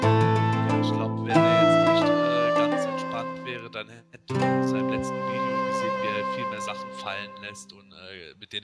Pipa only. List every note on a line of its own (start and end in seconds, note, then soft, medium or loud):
0.04 0.66 A3 medium
0.69 1.01 D4 medium
1.35 1.65 E4 medium
1.65 1.83 D4 medium
1.87 2.01 E4 medium
2.01 2.52 D4 medium
2.56 2.73 D4 medium
2.72 3.48 C4 medium
4.42 7.44 C4 medium